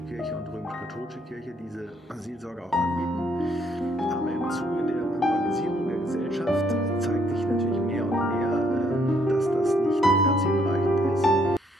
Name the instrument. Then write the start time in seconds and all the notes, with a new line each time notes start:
grand piano
Already playing: D#2 G3 C4 D#4 A#4 F5
0.19 D#5
0.65 G5 C6
0.70 D#6 A#6
2.73 F2 A#5
2.96 C4
3.18 F4
3.39 D#4
3.60 F4
3.81 C4
3.99 G3 G#5
4.21 D#4
4.41 C4 G5 C6
4.47 D#6 F6
4.62 F4
4.81 D#4
5.03 D4
5.22 D#4 G5
5.46 G3
5.66 F3
5.86 G3
6.08 C4
6.28 G3
6.47 G2 D5
6.70 A#3
6.89 F4
7.10 D#4
7.31 F4
7.50 A#3
7.71 G3
7.92 D4
8.11 A#3 G5 A#5
8.17 D6 F6
8.32 F4
8.52 D4
8.70 C4
8.90 C3
9.08 D#4
9.27 G4
9.46 F4
9.66 G4
9.85 D#4
10.03 G2 B5
10.25 C#4
10.45 G4
10.65 F4
10.86 G4
11.04 C#4
11.24 G3 A5
11.45 F4